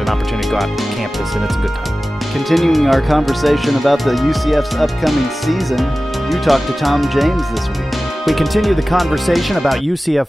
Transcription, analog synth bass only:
0, 0, Header, 1, 2, 480
1, 0, Start_track
1, 0, Key_signature, -3, "minor"
1, 0, Tempo, 714286
1, 46, Time_signature, 4, 2, 24, 8
1, 6594, End_track
2, 0, Start_track
2, 0, Title_t, "Analog synth bass"
2, 0, Program_c, 0, 38
2, 47, Note_on_c, 0, 32, 105
2, 150, Note_off_c, 0, 32, 0
2, 284, Note_on_c, 0, 32, 91
2, 389, Note_off_c, 0, 32, 0
2, 405, Note_on_c, 0, 32, 85
2, 509, Note_off_c, 0, 32, 0
2, 526, Note_on_c, 0, 44, 103
2, 630, Note_off_c, 0, 44, 0
2, 765, Note_on_c, 0, 32, 97
2, 870, Note_off_c, 0, 32, 0
2, 884, Note_on_c, 0, 32, 81
2, 989, Note_off_c, 0, 32, 0
2, 1007, Note_on_c, 0, 32, 100
2, 1110, Note_off_c, 0, 32, 0
2, 1246, Note_on_c, 0, 32, 95
2, 1350, Note_off_c, 0, 32, 0
2, 1368, Note_on_c, 0, 32, 87
2, 1471, Note_off_c, 0, 32, 0
2, 1485, Note_on_c, 0, 32, 102
2, 1590, Note_off_c, 0, 32, 0
2, 1726, Note_on_c, 0, 39, 98
2, 1830, Note_off_c, 0, 39, 0
2, 1846, Note_on_c, 0, 32, 79
2, 1950, Note_off_c, 0, 32, 0
2, 1966, Note_on_c, 0, 34, 102
2, 2070, Note_off_c, 0, 34, 0
2, 2204, Note_on_c, 0, 34, 92
2, 2309, Note_off_c, 0, 34, 0
2, 2324, Note_on_c, 0, 34, 87
2, 2429, Note_off_c, 0, 34, 0
2, 2445, Note_on_c, 0, 46, 104
2, 2549, Note_off_c, 0, 46, 0
2, 2684, Note_on_c, 0, 34, 96
2, 2789, Note_off_c, 0, 34, 0
2, 2804, Note_on_c, 0, 34, 84
2, 2909, Note_off_c, 0, 34, 0
2, 2926, Note_on_c, 0, 34, 96
2, 3030, Note_off_c, 0, 34, 0
2, 3166, Note_on_c, 0, 46, 95
2, 3270, Note_off_c, 0, 46, 0
2, 3285, Note_on_c, 0, 34, 82
2, 3389, Note_off_c, 0, 34, 0
2, 3406, Note_on_c, 0, 34, 103
2, 3510, Note_off_c, 0, 34, 0
2, 3645, Note_on_c, 0, 34, 98
2, 3750, Note_off_c, 0, 34, 0
2, 3766, Note_on_c, 0, 34, 78
2, 3870, Note_off_c, 0, 34, 0
2, 3885, Note_on_c, 0, 36, 106
2, 3989, Note_off_c, 0, 36, 0
2, 4127, Note_on_c, 0, 36, 94
2, 4231, Note_off_c, 0, 36, 0
2, 4247, Note_on_c, 0, 36, 82
2, 4351, Note_off_c, 0, 36, 0
2, 4366, Note_on_c, 0, 31, 101
2, 4470, Note_off_c, 0, 31, 0
2, 4606, Note_on_c, 0, 36, 93
2, 4710, Note_off_c, 0, 36, 0
2, 4727, Note_on_c, 0, 36, 83
2, 4831, Note_off_c, 0, 36, 0
2, 4845, Note_on_c, 0, 36, 103
2, 4950, Note_off_c, 0, 36, 0
2, 5085, Note_on_c, 0, 36, 96
2, 5190, Note_off_c, 0, 36, 0
2, 5206, Note_on_c, 0, 36, 86
2, 5310, Note_off_c, 0, 36, 0
2, 5326, Note_on_c, 0, 36, 102
2, 5430, Note_off_c, 0, 36, 0
2, 5567, Note_on_c, 0, 31, 95
2, 5670, Note_off_c, 0, 31, 0
2, 5687, Note_on_c, 0, 36, 82
2, 5791, Note_off_c, 0, 36, 0
2, 5805, Note_on_c, 0, 36, 103
2, 5910, Note_off_c, 0, 36, 0
2, 6046, Note_on_c, 0, 36, 94
2, 6150, Note_off_c, 0, 36, 0
2, 6167, Note_on_c, 0, 36, 85
2, 6270, Note_off_c, 0, 36, 0
2, 6286, Note_on_c, 0, 31, 99
2, 6390, Note_off_c, 0, 31, 0
2, 6528, Note_on_c, 0, 36, 96
2, 6594, Note_off_c, 0, 36, 0
2, 6594, End_track
0, 0, End_of_file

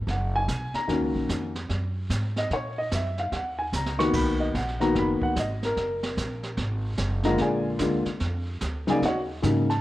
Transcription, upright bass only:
0, 0, Header, 1, 3, 480
1, 0, Start_track
1, 0, Key_signature, -6, "minor"
1, 0, Tempo, 407056
1, 1039, Time_signature, 4, 2, 24, 8
1, 11563, End_track
2, 0, Start_track
2, 0, Title_t, "Upright bass"
2, 0, Program_c, 0, 32
2, 81, Note_on_c, 0, 30, 86
2, 545, Note_off_c, 0, 30, 0
2, 563, Note_on_c, 0, 35, 82
2, 848, Note_off_c, 0, 35, 0
2, 1041, Note_on_c, 0, 39, 67
2, 1187, Note_off_c, 0, 39, 0
2, 1187, Note_on_c, 0, 37, 56
2, 1344, Note_off_c, 0, 37, 0
2, 1351, Note_on_c, 0, 34, 65
2, 1504, Note_off_c, 0, 34, 0
2, 1520, Note_on_c, 0, 41, 87
2, 1986, Note_off_c, 0, 41, 0
2, 2000, Note_on_c, 0, 42, 81
2, 2466, Note_off_c, 0, 42, 0
2, 2474, Note_on_c, 0, 44, 86
2, 2943, Note_off_c, 0, 44, 0
2, 2953, Note_on_c, 0, 46, 64
2, 3423, Note_off_c, 0, 46, 0
2, 3441, Note_on_c, 0, 42, 80
2, 3907, Note_off_c, 0, 42, 0
2, 3916, Note_on_c, 0, 39, 78
2, 4384, Note_off_c, 0, 39, 0
2, 4395, Note_on_c, 0, 37, 78
2, 4864, Note_off_c, 0, 37, 0
2, 4881, Note_on_c, 0, 35, 70
2, 5347, Note_off_c, 0, 35, 0
2, 5361, Note_on_c, 0, 34, 86
2, 5827, Note_off_c, 0, 34, 0
2, 5841, Note_on_c, 0, 30, 84
2, 6129, Note_off_c, 0, 30, 0
2, 6317, Note_on_c, 0, 32, 77
2, 6785, Note_off_c, 0, 32, 0
2, 6799, Note_on_c, 0, 30, 67
2, 7266, Note_off_c, 0, 30, 0
2, 7277, Note_on_c, 0, 34, 81
2, 7741, Note_off_c, 0, 34, 0
2, 7748, Note_on_c, 0, 32, 94
2, 8220, Note_off_c, 0, 32, 0
2, 8232, Note_on_c, 0, 30, 88
2, 8702, Note_off_c, 0, 30, 0
2, 8708, Note_on_c, 0, 34, 75
2, 9179, Note_off_c, 0, 34, 0
2, 9190, Note_on_c, 0, 38, 93
2, 9482, Note_off_c, 0, 38, 0
2, 9675, Note_on_c, 0, 41, 87
2, 10142, Note_off_c, 0, 41, 0
2, 10157, Note_on_c, 0, 38, 79
2, 10623, Note_off_c, 0, 38, 0
2, 10637, Note_on_c, 0, 39, 66
2, 11103, Note_off_c, 0, 39, 0
2, 11125, Note_on_c, 0, 44, 91
2, 11563, Note_off_c, 0, 44, 0
2, 11563, End_track
3, 0, Start_track
3, 0, Title_t, "Muted upright bass strokes"
3, 871, Note_on_c, 9, 29, 39
3, 989, Note_off_c, 9, 29, 0
3, 6149, Note_on_c, 9, 29, 36
3, 6266, Note_off_c, 9, 29, 0
3, 9503, Note_on_c, 9, 29, 41
3, 9621, Note_off_c, 9, 29, 0
3, 11563, End_track
0, 0, End_of_file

